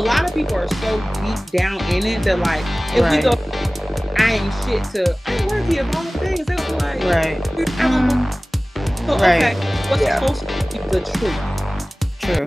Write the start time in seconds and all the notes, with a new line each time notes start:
Already playing: G1
0.06 G3 D4 G4
0.17 kick, closed hi-hat
0.28 closed hi-hat, ride
0.49 kick, closed hi-hat
0.71 G1, snare, closed hi-hat, ride
0.82 G3 D4 G4
1.15 closed hi-hat, ride
1.36 open hi-hat
1.48 closed hi-hat
1.58 kick, closed hi-hat, ride
1.80 G1 G3 D4 G4
1.91 kick, closed hi-hat
2.02 A#1, closed hi-hat, ride
2.23 kick, closed hi-hat
2.45 G1, snare, closed hi-hat, ride
2.66 G3 D4 G4
2.78 kick
2.88 closed hi-hat, ride
3.00 G3 D4 G4, kick
3.10 D2, open hi-hat
3.22 closed hi-hat
3.32 G1, kick, closed hi-hat, ride
3.53 G3 D4 G4
3.65 kick, closed hi-hat
3.75 closed hi-hat, ride
3.97 kick, closed hi-hat
4.19 G1, snare, closed hi-hat, ride
4.30 G3 D4 G4
4.62 closed hi-hat, ride
4.84 open hi-hat
4.95 closed hi-hat
5.06 kick, closed hi-hat, ride
5.27 G1 G3 D4 G4
5.39 kick, closed hi-hat
5.49 A#1, closed hi-hat, ride
5.71 kick, closed hi-hat
5.93 snare, closed hi-hat, ride
6.15 D2
6.26 kick
6.36 closed hi-hat, ride
6.48 kick
6.58 D2 G3 D4 G4, open hi-hat
6.69 closed hi-hat
6.80 G1, kick, closed hi-hat, ride
7.01 G3 D4 G4
7.13 kick, closed hi-hat
7.23 closed hi-hat, ride
7.45 kick, closed hi-hat
7.67 G1, snare, closed hi-hat, ride
7.78 G3 D4 G4
8.10 closed hi-hat, ride
8.32 open hi-hat
8.43 closed hi-hat
8.54 kick, closed hi-hat, ride
8.75 G1
8.87 kick, closed hi-hat
8.97 A#1, closed hi-hat, ride
9.19 kick, closed hi-hat
9.41 G2, snare, closed hi-hat, ride
9.62 G3 D4 G4
9.74 kick, snare
9.84 closed hi-hat, ride
9.95 G3 D4 G4, kick
10.06 A#1, open hi-hat
10.17 closed hi-hat
10.28 G1, kick, closed hi-hat, ride
10.49 G3 D4 G4
10.61 kick, closed hi-hat
10.71 closed hi-hat, ride
10.93 kick, closed hi-hat
11.15 G1, snare, closed hi-hat, ride
11.26 G3 D4 G4
11.58 closed hi-hat, ride
11.80 open hi-hat
11.91 closed hi-hat
12.02 kick, closed hi-hat, ride
12.23 G1 G3 D4 G4
12.35 kick, closed hi-hat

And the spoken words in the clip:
lot of people are so deep down in it that like if right. we go I ain't shit to I'm worthy of all things, they're gonna be like, right. I don't mm. So right. okay, what's yeah. closer to the truth? True.